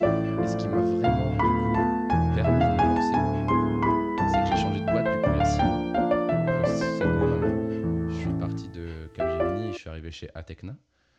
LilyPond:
<<
  \new Staff \with { instrumentName = "Grand piano" } { \time 3/4 \key d \minor \tempo 4 = 170 d''4. r4. | \key a \minor f''4 b''4 a''4 | gis''4 e''8 f''8 gis''8 a''8 | gis''4 c'''4 b''4 |
a''8 f''8 g''4 e''8 c''8 | d''8 f''8 g''4 f''8 d''8 | e''8 c''8 d''8 c''8 b'8 gis'8 | a'2.~ |
a'4. <g' e''>8 <f' d''>4 | }
  \new Staff \with { instrumentName = "Grand piano" } { \clef bass \time 3/4 \key d \minor <a,, a,>4 <f a f'>4 <f a f'>4 | \key a \minor <d,, d,>4 <a b f'>4 <a b f'>4 | <e,, e,>4 <gis b e'>4 <gis b e'>4 | <d,, d,>4 <gis b e'>4 <gis b e'>4 |
<c,, c,>4 <e a e'>4 <e a e'>4 | <d,, d,>4 <f bes d'>4 <f bes d'>4 | <e,, e,>4 <e a c'>4 <e,, e, e gis d'>4 | <a, a c'>4 e,4 a,,4 |
r2. | }
>>